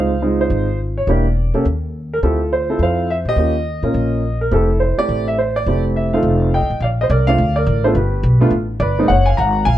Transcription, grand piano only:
0.00 0.10 C4 soft
0.00 0.10 F4 medium
0.00 0.39 C5 medium
0.00 0.20 F5 medium
0.22 0.65 G#3 medium
0.22 0.65 C4 medium
0.22 0.65 D#4 medium
0.22 0.40 F4 medium
0.41 0.94 F4 medium
0.41 0.77 C5 medium
0.98 1.09 C#5 medium
1.08 1.24 A#3 medium
1.08 1.24 D4 medium
1.08 1.24 E4 medium
1.08 1.25 G4 medium
1.08 1.63 D5 medium
1.54 1.64 A#3 medium
1.54 1.64 C#4 medium
1.54 1.64 G4 medium
1.54 1.64 A4 medium
2.13 2.18 A#4 medium
2.23 2.39 C4 soft
2.23 2.39 E4 soft
2.23 2.68 F4 medium
2.23 2.39 G4 medium
2.23 2.52 A4 medium
2.53 2.79 C5 medium
2.69 3.07 C4 medium
2.69 3.07 E4 soft
2.69 3.07 F4 medium
2.69 3.07 A4 medium
2.83 3.35 C5 medium
2.83 3.11 F5 medium
3.10 3.15 E5 medium
3.29 3.37 G4 medium
3.29 4.38 D#5 loud
3.38 3.53 A#3 medium
3.38 3.54 C#4 soft
3.38 3.54 F4 soft
3.38 3.54 G4 medium
3.84 4.21 A#3 medium
3.84 4.21 C#4 soft
3.84 4.21 F4 soft
3.84 4.22 A#4 medium
4.41 4.52 A#4 medium
4.51 4.67 A3 medium
4.51 4.68 C4 soft
4.51 4.54 E4 soft
4.51 4.68 G4 medium
4.51 4.82 A4 medium
4.55 4.97 E4 medium
4.80 4.98 C5 medium
4.98 5.35 A3 medium
4.98 5.36 C4 soft
4.98 5.35 E4 soft
4.98 5.36 G4 medium
4.98 5.25 D5 loud
5.28 5.38 E5 medium
5.38 5.56 C5 medium
5.56 5.82 D5 medium
5.67 6.10 A3 medium
5.67 6.09 C4 medium
5.67 6.10 E4 soft
5.67 6.10 G4 medium
5.96 6.14 E5 medium
6.13 6.50 A3 medium
6.13 6.51 C4 medium
6.13 6.51 D#4 medium
6.13 6.51 F4 medium
6.13 6.68 A4 medium
6.13 6.66 F5 medium
6.54 6.81 D#5 medium
6.54 6.83 G5 medium
6.82 6.89 D5 medium
6.82 6.87 F5 medium
7.01 7.07 C5 medium
7.01 7.05 D#5 medium
7.11 7.27 A#4 medium
7.11 7.27 D5 medium
7.27 7.37 A3 medium
7.27 7.38 C4 medium
7.27 7.37 D4 medium
7.27 7.38 F4 medium
7.27 7.54 D5 medium
7.27 7.54 F5 loud
7.56 7.84 A#4 medium
7.56 7.82 D5 medium
7.84 7.94 A3 medium
7.84 7.94 B3 medium
7.84 7.95 D4 medium
7.84 7.95 F4 medium
7.84 7.91 A4 medium
7.84 7.89 C5 medium
7.96 8.50 G4 medium
7.96 8.49 B4 medium
8.41 8.51 A3 medium
8.41 8.51 B3 medium
8.41 8.51 D4 medium
8.41 8.51 F4 medium
8.80 9.08 B4 medium
8.80 9.10 D5 medium
8.99 9.09 G#3 medium
8.99 9.09 A#3 medium
8.99 9.09 C4 medium
8.99 9.09 D#4 medium
9.08 9.27 C#5 medium
9.08 9.27 F#5 medium
9.26 9.38 F5 medium
9.26 9.38 G#5 medium
9.37 9.66 F#5 medium
9.37 9.64 A#5 medium
9.65 9.77 F5 medium
9.65 9.77 G#5 loud

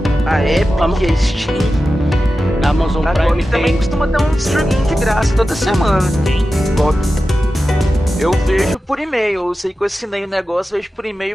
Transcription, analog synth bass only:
0.05 0.17 D2 loud
0.31 0.43 F#2 medium
0.45 1.05 D1 medium
1.09 1.30 A1 medium
1.35 1.46 A1 medium
1.74 1.95 D2 loud
2.00 2.10 D2 medium
2.38 2.50 F#2 medium
2.52 3.43 D1 medium
3.42 3.53 B1 medium
3.93 4.15 D1 medium
4.19 4.30 D2 medium
4.45 4.56 F#2 medium
4.59 5.19 D1 medium
5.22 5.44 A1 loud
5.48 5.60 A1 medium
5.88 6.09 D2 loud
6.14 6.24 D2 medium
6.52 6.63 D2 medium
6.66 7.26 D1 medium
7.55 8.08 D2 medium
8.07 8.29 A1 medium
8.33 8.44 D2 loud
8.58 8.70 F#2 medium

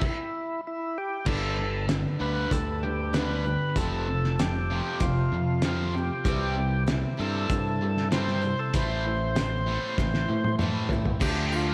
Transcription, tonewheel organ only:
0.00 0.61 E4 medium
0.67 0.98 E4 medium
0.98 1.26 G4 medium
1.28 1.86 A4 medium
2.21 2.53 B4 medium
2.52 2.84 A4 medium
2.83 3.15 G4 medium
3.14 3.78 B4 medium
3.77 4.41 A4 medium
4.40 5.03 G4 medium
5.02 5.62 F4 medium
5.63 5.95 F4 medium
5.94 6.84 G4 medium
7.20 8.09 A4 medium
8.13 8.60 C5 loud
8.59 8.75 A4 medium
8.73 10.56 C5 medium
11.22 11.54 G4 medium
11.56 11.73 F4 medium

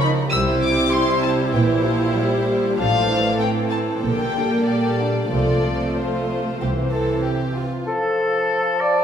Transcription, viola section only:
0.00 0.33 F3 soft
0.00 0.10 D#4 soft
0.32 1.52 G3 medium
0.32 0.91 E4 soft
0.93 2.74 E4 medium
1.54 1.85 E3 medium
1.85 2.16 F3 medium
2.16 2.45 G3 medium
2.46 2.77 G3 soft
2.78 3.09 F3 soft
2.78 3.38 D4 soft
3.09 4.01 E3 soft
3.40 4.03 C4 soft
4.04 4.35 D3 soft
4.04 5.31 A#3 medium
4.36 5.31 G3 soft
5.32 6.58 F3 soft
5.32 6.58 A3 soft
6.60 7.68 E3 soft
6.60 7.68 C4 soft

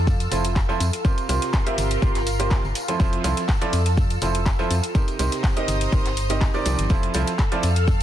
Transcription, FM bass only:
0.00 0.28 F2 medium
0.32 0.76 F1 medium
0.80 0.90 F2 medium
1.29 1.39 C2 medium
1.78 1.97 G1 medium
2.02 2.60 G1 medium
2.64 2.73 G1 medium
3.00 3.19 F1 loud
3.24 3.34 C2 medium
3.73 4.18 F2 medium
4.22 4.67 F1 medium
4.71 4.81 F2 medium
5.19 5.29 C2 medium
5.68 5.88 G1 medium
5.92 6.50 G1 medium
6.66 6.76 C2 medium
6.79 6.88 G1 medium
6.90 7.10 F1 loud
7.15 7.25 C2 medium
7.63 8.02 F2 medium

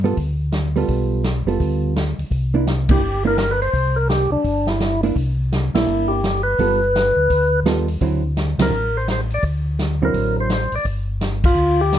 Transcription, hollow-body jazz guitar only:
0.04 0.16 G3 medium
0.04 0.16 B3 medium
0.04 0.16 F4 medium
0.04 0.16 A4 medium
0.76 1.22 G3 medium
0.76 1.22 B3 medium
0.76 1.22 F4 medium
0.76 1.22 A4 medium
1.47 1.93 G3 soft
1.47 1.93 B3 soft
1.47 1.93 F4 medium
1.47 1.94 A4 medium
2.54 2.65 A#3 soft
2.54 2.66 D4 medium
2.54 2.66 E4 medium
2.90 3.01 A#3 soft
2.90 3.02 D4 medium
2.90 3.02 E4 medium
3.25 3.36 A#3 medium
3.25 3.37 D4 medium
3.25 3.37 E4 medium
5.03 5.15 A#3 soft
5.03 5.15 D4 medium
5.03 5.15 E4 medium
5.75 6.21 A#3 medium
5.75 6.21 D4 medium
5.75 6.21 E4 medium
6.59 6.80 G3 soft
6.59 6.79 B3 soft
6.59 6.80 F4 medium
6.59 6.80 A4 medium
7.66 7.86 G3 medium
7.66 7.86 B3 medium
7.66 7.86 F4 medium
7.66 7.86 A4 medium
8.01 8.21 D3 soft
8.01 8.22 F#3 medium
8.01 8.22 C4 soft
8.01 8.22 E4 medium
8.60 8.71 D3 soft
8.60 8.71 F#3 soft
8.60 8.71 C4 medium
8.60 8.72 E4 medium
10.02 10.48 D3 soft
10.02 10.48 F#3 medium
10.02 10.48 C4 medium
10.02 10.48 E4 medium

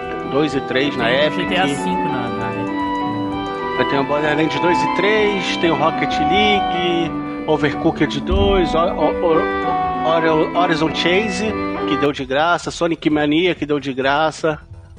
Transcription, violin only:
0.00 0.25 F#5 medium
0.25 0.74 G5 medium
0.73 0.85 E5 medium
0.86 1.16 D5 medium
1.18 1.50 E5 medium
1.48 1.79 F#5 medium
1.78 2.10 A5 medium
2.09 2.39 G5 medium
2.39 2.69 A5 medium
2.70 3.15 B5 medium
3.32 3.60 G5 medium
3.62 3.94 B5 medium
3.93 4.25 A5 medium
4.24 4.57 G5 medium
4.55 4.88 A5 medium
4.87 5.17 C6 medium
5.18 5.67 G5 medium
5.66 5.81 E5 medium
5.80 6.10 D5 medium
6.11 6.41 F#5 medium
6.41 6.73 G5 medium
6.74 6.82 E5 medium
7.06 8.03 D5 medium
9.01 9.59 B4 medium
9.63 10.27 A4 medium
10.25 10.56 C5 medium
10.57 10.90 D5 medium
10.88 11.48 E5 medium
11.49 12.06 D5 medium

